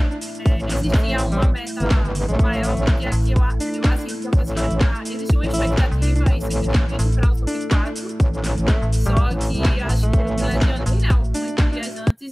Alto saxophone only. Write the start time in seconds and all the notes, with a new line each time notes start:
0.11 D4
0.94 A3
1.32 G3
2.29 A3
3.60 D4
3.84 D4
3.98 D4
4.57 E4
5.54 E4
6.02 D4
6.16 D4
7.47 D4
7.71 D4
7.85 D4
8.68 A3
9.06 G3
10.03 A3
11.34 D4
11.58 D4
11.72 D4